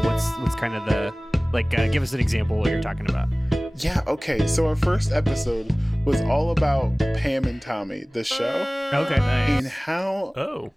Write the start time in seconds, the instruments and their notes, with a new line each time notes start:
Already playing: tenor saxophone E4
0.03 fingered electric bass A1, clean electric guitar E4 A4 C#5 E5, kick, closed hi-hat
0.46 kick
0.89 clean electric guitar E4 A4 C#5 E5, kick, closed hi-hat
1.34 fingered electric bass E1, kick, cross-stick
1.77 fingered electric bass F#1, clean electric guitar E4 A4 C#5 E5, kick, open hi-hat
2.21 fingered electric bass E1, kick, hi-hat pedal
2.64 fingered electric bass G#1, clean electric guitar E4 G#4 B4 E5, kick, cross-stick, closed hi-hat
3.08 fingered electric bass B1, kick, cross-stick
3.52 clean electric guitar E4 G#4 B4 E5, kick, closed hi-hat
3.96 kick
4.39 fingered electric bass A1, clean electric guitar E4 G#4 B4 E5, kick, closed hi-hat
4.65 muted clean electric guitar stroke
4.83 fingered electric bass G#1, kick, cross-stick
5.26 clean electric guitar E4 G#4 B4 E5, kick, open hi-hat
5.69 fingered electric bass A1, kick, hi-hat pedal
6.12 fingered electric bass A1, clean electric guitar E4 A4 C#5 E5, kick, closed hi-hat
6.57 fingered electric bass C#2, kick, cross-stick
6.82 fingered electric bass B1
6.99 fingered electric bass A1, clean electric guitar E4 A4 C#5 E5, kick, closed hi-hat
7.26 cross-stick
7.43 kick, crash
8.31 tenor saxophone C#4
9.17 fingered electric bass G#1, tenor saxophone B3, kick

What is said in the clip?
What's what's kind of the like uh, give us an example of what you're talking about. Yeah, okay. So our first episode was all about Pam and Tommy, the show, Okay. Oh, nice. and how Oh.